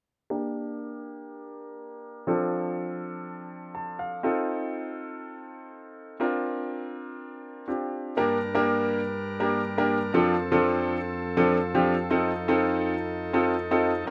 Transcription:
0.30 A#3 D4 G4 A#4
2.27 F3 C4 D4 F4 A4
3.75 A5
3.99 F5
4.23 C4 D#4 F4 A4
6.20 C4 D4 F4 A#4
7.68 C4 D4 F4 G4
8.17 G2 G3 A#3 D4 G4 A#4
8.55 A#3 D4 G4 A#4
9.40 A#3 D4 G4 A#4
9.78 A#3 D4 G4 A#4
10.14 F2 F3 C4 D4 F4 A4
10.52 F3 C4 D4 F4 A4
11.37 F3 C4 D4 F4 A4
11.74 F3 C4 D4 F4 G4
12.11 F3 C4 D#4 F4 A4
12.48 C4 D#4 F4 A4
13.33 C4 D#4 F4 A4
13.71 C4 D#4 F4 A4
14.07 C4 D4 F4

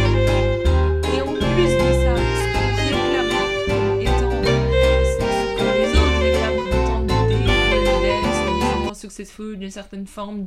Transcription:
Already playing: G#1 D#3 G3 C4 D#4 F4 G#4
0.05 A#4
0.14 C5
0.27 D#3 G3 C4 D#4 G#4
0.64 D#2 D#3 G3 C4 D#4 G4 G#4
1.03 D#3 G3 C4 D#4 G#4
1.26 C4 D#4 G#4
1.35 G4
1.41 F1 F3 C4 D#4 F4 G#4 D5
1.65 C5
1.79 C2 F3 C4 D#4 G#4
2.15 A#1 F3 C4 D#4 G4 G#4 A#4
2.40 G#4
2.54 G#1 F3 C4 D#4 G#4
2.78 C4 D#4 G#4 D#5
2.92 G1 D3 F3 B3 D4 F4 G4 D5
3.29 D3 F3 B3 D4 G4
3.67 G#1 D3 F3 B3 D4 G4
4.05 B1 D3 F3 B3 D4 G4
4.30 B3 D4 G4
4.43 C2 C3 G3 A#3 D#4 G4 A#4 D5
4.69 C5
4.83 C3 G3 A#3 D#4 G4
5.19 G1 C3 G3 A#3 D#4 G4 A#4
5.58 C3 G3 A#3 D#4 G4 C5
5.81 A#3 D#4 G4 D5
5.94 D2 D3 A3 C4 F#4 A4
6.21 C5
6.34 D3 A3 C4 F#4 A4 D5
6.48 C5
6.58 B4
6.66 C5
6.71 B1 D3 A3 C4 F#4 A4
7.08 A1 D3 A3 C4 F#4 A4
7.31 C4 F#4 G4 A4
7.46 G1 D3 F3 B3 D4 F4 G4 D5
7.72 C5
7.85 D3 F3 B3 D4 G4
8.10 B4
8.22 D2 D3 F3 B3 D4 G4 D5
8.47 B4
8.61 D3 F3 B3 D4 G4
8.84 B3 D4 G4 B4

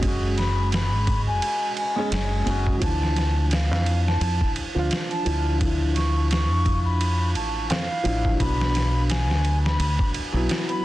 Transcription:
Already playing: F#1 C#4 F#4 G#4
0.00 G#3, kick, ride
0.04 C#4 F#4
0.37 B5, snare, ride
0.72 B5, snare, ride
0.92 G#1
1.07 kick, ride
1.27 G#5
1.42 ride
1.77 G#5, ride
1.96 G#3 C#4 G#4
2.12 F#1 G#5, snare, ride
2.46 F#1 G#3 C#4 F#4, ride
2.67 kick
2.79 D2 F3 D4 A5, kick, ride
2.86 E3
3.03 snare
3.16 snare, ride
3.51 F5, snare, ride
3.71 F2, snare
3.86 ride
4.07 A5, snare
4.21 F2, ride
4.41 kick
4.56 ride
4.75 D2 F3 D4 F4
4.91 snare, ride
5.11 A5, ride
5.25 D2 F3 D4 E4, ride
5.58 F3 D4, kick, ride
5.65 E4
5.96 C#6, snare, ride
6.31 C#6, snare, ride
6.50 F2
6.66 kick, ride
6.85 B5
7.01 ride
7.35 A1 A5, ride
7.70 F2 F5, snare, ride
8.04 A1 F3 D4 E4, ride
8.25 kick
8.37 B1 F#3 B3 B5, kick, ride
8.44 D4
8.61 snare
8.75 snare, ride
9.10 G#5, snare, ride
9.29 D2, snare
9.45 ride
9.64 B5, snare
9.79 D2, ride
9.99 kick
10.14 ride
10.32 B1 F#3 B3 E4
10.49 snare, ride
10.69 B5, ride

